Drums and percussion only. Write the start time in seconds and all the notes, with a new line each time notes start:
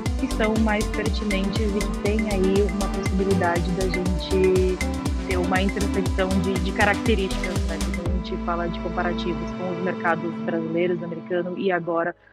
0.06 kick, closed hi-hat, mid tom, ride, claves
0.19 closed hi-hat
0.31 closed hi-hat, open hi-hat
0.44 closed hi-hat, claves
0.56 kick, snare, closed hi-hat, ride
0.69 closed hi-hat
0.81 closed hi-hat, mid tom, open hi-hat
0.94 closed hi-hat, claves
1.06 kick, closed hi-hat, ride
1.20 snare
1.30 snare, closed hi-hat, open hi-hat, claves
1.44 closed hi-hat
1.56 kick, snare, closed hi-hat, mid tom, open hi-hat, ride
1.69 closed hi-hat
1.80 closed hi-hat, open hi-hat, claves
1.94 closed hi-hat
2.05 kick, closed hi-hat, ride
2.19 closed hi-hat, claves
2.31 closed hi-hat, mid tom, open hi-hat
2.44 closed hi-hat
2.56 kick, snare, closed hi-hat, ride
2.69 closed hi-hat, claves
2.81 closed hi-hat, open hi-hat
2.94 closed hi-hat
3.06 kick, closed hi-hat, mid tom, ride, claves
3.19 snare
3.30 snare, closed hi-hat, open hi-hat
3.44 closed hi-hat
3.55 kick, snare, closed hi-hat, ride, claves
3.69 closed hi-hat
3.81 closed hi-hat, mid tom, open hi-hat
3.94 closed hi-hat, claves
4.05 kick, closed hi-hat, ride
4.19 closed hi-hat
4.30 closed hi-hat, open hi-hat
4.44 closed hi-hat, claves
4.55 kick, snare, closed hi-hat, mid tom, ride
4.69 closed hi-hat
4.81 closed hi-hat, open hi-hat, claves
4.94 closed hi-hat
5.05 kick, closed hi-hat, ride
5.19 snare
5.31 snare, closed hi-hat, mid tom, open hi-hat, claves
5.44 closed hi-hat
5.56 kick, snare, closed hi-hat, open hi-hat, ride
5.69 closed hi-hat, claves
5.80 closed hi-hat, open hi-hat
5.94 closed hi-hat
6.06 kick, closed hi-hat, mid tom, ride
6.19 closed hi-hat, claves
6.31 closed hi-hat, open hi-hat
6.44 closed hi-hat
6.55 kick, snare, closed hi-hat, ride, claves
6.69 closed hi-hat
6.80 snare, closed hi-hat, mid tom, open hi-hat
6.93 snare, closed hi-hat
7.06 kick, closed hi-hat, ride, claves
7.19 snare, closed hi-hat
7.31 snare, closed hi-hat, open hi-hat
7.37 snare, closed hi-hat
7.43 snare, closed hi-hat, claves
7.50 snare, closed hi-hat
7.56 kick, snare, closed hi-hat, mid tom, ride
7.69 snare, closed hi-hat
7.81 snare, closed hi-hat, open hi-hat
7.94 closed hi-hat, claves
8.06 kick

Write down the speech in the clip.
que são mais pertinentes e que tem aí uma possibilidade da gente ter uma intersecção de, de características, né, quando a gente fala de comparativos com os mercados brasileiros, americano e agora